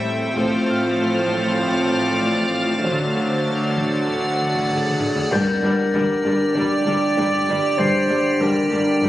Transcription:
Already playing: double bass section A1, cello section A2, viola section G3 A3, violin section C4 A4 E5, ambient pad A4 C5 G5
0.05 cello section A3
0.35 double bass section A1, cello section A2, viola section F3 A3, violin section C4 A4 C5 F6 A6, ambient pad C5 F5, taiko
0.67 cello section A2, celesta F6
0.99 cello section A2
1.29 cello section A2, taiko
1.60 cello section A2, violin section D5, taiko
1.91 cello section A2
2.07 taiko
2.22 cello section A2
2.52 cello section A3
2.83 double bass section D2, cello section D3, viola section F#3 A3, violin section D4 A4 C5, ambient pad D5 F#5, taiko, cymbal swell
3.15 cello section D3
3.46 cello section D3
3.77 cello section D3, taiko
4.08 cello section D3, taiko
4.39 cello section D3
4.54 taiko
4.70 cello section D3, clarinet G#4, taiko low-mid
4.85 taiko mid
5.00 cello section D4, taiko low-mid
5.16 taiko low
5.31 double bass section G1, cello section G2, french horn section D3 D4, viola section G3, violin section D4 A#4, ambient pad G4 D5 G5, clarinet A#4, celesta G6, taiko, sub drop
5.62 double bass section G1, cello section G2, viola section G3, violin section D4 A#4
5.92 double bass section G1, cello section G2 G3, viola section G3, violin section D4 A#4, taiko
6.09 taiko low
6.24 double bass section G1, cello section G2, viola section G3, violin section D4 A#4
6.54 double bass section G1, cello section G2, viola section G3, violin section D4 A#4, clarinet D5, taiko
6.85 double bass section G1, cello section G2 G3, viola section G3, violin section D4 A#4
7.16 double bass section G1, cello section G2, viola section G3, violin section D4 A#4, taiko
7.48 double bass section G1, cello section G2 G3, viola section G3, violin section D4 A#4
7.78 double bass section G1, cello section G2, viola section G3, violin section D4 A#4, clarinet C5, celesta C7, taiko
8.08 double bass section G1, cello section G2, viola section G3, violin section D4 A#4
8.40 double bass section G1, cello section G2 G3, viola section G3, violin section D4 A#4, clarinet A#4, taiko
8.56 taiko low
8.70 double bass section G1, cello section G2, viola section G3, violin section D4 A#4
9.02 double bass section G1, cello section G2, viola section G3, violin section D4 A#4, taiko

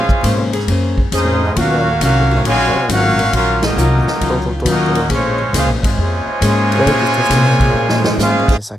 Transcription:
Already playing: trombone section G#3 C#4 F4, steel-string acoustic guitar A#3 C#4 G#4 C5, trumpet section C#4 G#4 C5 F5
0.08 muted upright bass stroke, kick
0.23 upright bass G#2, steel-string acoustic guitar A#3 C#4 G#4 C5, kick, hi-hat pedal, ride
0.52 saxophone section C#3 A#3 C4 G#4, ride
0.67 upright bass F#2, steel-string acoustic guitar A#3 C#4 G#4, kick, ride
0.72 steel-string acoustic guitar C5
0.98 kick
1.12 upright bass F2, trombone section F3 G#3 D#4, steel-string acoustic guitar A#3 C#4 G#4 C5, trumpet section C#4 G#4 C5 D#5, kick, hi-hat pedal, ride
1.55 upright bass D#2, steel-string acoustic guitar D#3 F#3 C#4 F4, trombone section A#3 C#4 F#4, kick, ride
1.59 trumpet section C#4 F#4 A#4 F5
2.00 upright bass C2, steel-string acoustic guitar D#3 F#3 C#4 F4, trombone section A#3 C#4 F#4, trumpet section C#4 F#4 A#4, kick, hi-hat pedal, ride
2.05 trumpet section F5
2.30 saxophone section D#3 F#3 C#4 F#4
2.44 upright bass A#1, trombone section A#2 C#3 G#3, steel-string acoustic guitar D#3 F#3 C#4 F4, trumpet section F#4 C#5 F5 G#5, kick, ride
2.74 muted upright bass stroke
2.88 upright bass G#1, steel-string acoustic guitar D#3 F#3 C#4 F4, trombone section A#3 C#4 F#4, trumpet section C#4, kick, hi-hat pedal, ride
2.92 trumpet section A#4 F5 F#5
3.19 ride
3.32 upright bass A#1, steel-string acoustic guitar D#3 F#3 C#4 F4, trombone section A#3 C#4 F4, trumpet section C#4 F#4 A#4 F5, kick, ride
3.62 trombone section F#3 A#3 D#4, trumpet section C#4 F#4 A#4 D#5, snare, ride
3.76 upright bass C2, steel-string acoustic guitar D#3 F#3 C#4 F4, saxophone section D#3 F#3 C#4 F4, hi-hat pedal
4.07 snare
4.20 upright bass C#2, steel-string acoustic guitar D#3 F#3 C#4 F4, saxophone section D#3 F#3 C#4 F4, kick, ride
4.65 upright bass D#2, steel-string acoustic guitar D#3 F#3 C#4 F4, trombone section F#3 A#3 D#4, kick, hi-hat pedal, ride
4.69 trumpet section C#4 F#4 A#4 D#5
4.95 ride
5.08 upright bass A#1, trombone section F3 G#3 C#4, steel-string acoustic guitar A#3 C#4 G#4 C5, kick, ride
5.14 trumpet section G#3 F4 C5 C#5
5.53 upright bass C#2, trombone section G#3 C#4 F4, steel-string acoustic guitar A#3 C#4 G#4 C5, kick, snare, hi-hat pedal, ride
5.58 trumpet section C#4 G#4 C5 F5
5.67 upright bass A#1
5.83 upright bass G#1, trombone section C3 F3 G#3, trumpet section F4 C#5 G#5, kick, ride
5.87 trumpet section C5
5.97 upright bass F2, steel-string acoustic guitar A#3 C#4 G#4 C5, kick
6.26 muted upright bass stroke
6.41 upright bass G#2, steel-string acoustic guitar A#3 C#4 G#4 C5, kick, hi-hat pedal, ride
6.72 saxophone section C3 G#3 A#3 G#4, ride
6.85 upright bass A#2, steel-string acoustic guitar A#3 C#4 G#4 C5, kick, ride
7.29 upright bass C3, steel-string acoustic guitar A#3 C#4 G#4 C5, kick, snare, hi-hat pedal, ride
7.59 saxophone section C3 G#3 A#3 G#4, kick, ride
7.73 upright bass A#2, steel-string acoustic guitar A#3 C#4 G#4 C5
7.89 snare
8.04 snare
8.17 upright bass G#2, trombone section G#3 C#4 F4, steel-string acoustic guitar A#3 C#4 G#4 C5, trumpet section G#4, snare, hi-hat pedal
8.22 trumpet section C#4 C5 F5
8.48 muted upright bass stroke, kick, crash

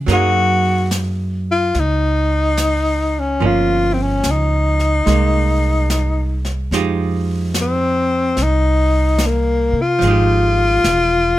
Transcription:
Already playing: hollow-body jazz guitar F#4
0.06 upright bass F#2, hollow-body jazz guitar F#3 A#3 D#4, brush sweep, snare
0.12 tenor saxophone F#4, hollow-body jazz guitar G#4
0.91 snare, hi-hat pedal
1.51 tenor saxophone F4
1.75 upright bass C#2, brush sweep, snare
1.79 tenor saxophone D#4
2.57 snare, hi-hat pedal
3.19 tenor saxophone C#4
3.40 upright bass G1, hollow-body jazz guitar F3 A#3 C#4, brush sweep
3.46 tenor saxophone F4
3.93 tenor saxophone C4
4.02 tenor saxophone C#4
4.24 upright bass C#2, snare, hi-hat pedal
4.31 tenor saxophone D#4
4.79 snare
5.06 upright bass C2, hollow-body jazz guitar G#3 A#3, brush sweep, snare
5.90 snare, hi-hat pedal
6.45 snare
6.71 upright bass F2, hollow-body jazz guitar F3 G#3 D#4 G4, brush sweep, snare
7.54 snare, hi-hat pedal
7.61 tenor saxophone C4
8.37 upright bass C2, brush sweep, snare
8.43 tenor saxophone D#4
9.18 snare, hi-hat pedal
9.26 tenor saxophone A#3
9.73 upright bass C3
9.82 tenor saxophone F4
9.99 upright bass G#1, hollow-body jazz guitar F3, brush sweep, snare
10.04 hollow-body jazz guitar G#3 D#4
10.10 hollow-body jazz guitar G4
10.84 upright bass E1, snare, hi-hat pedal

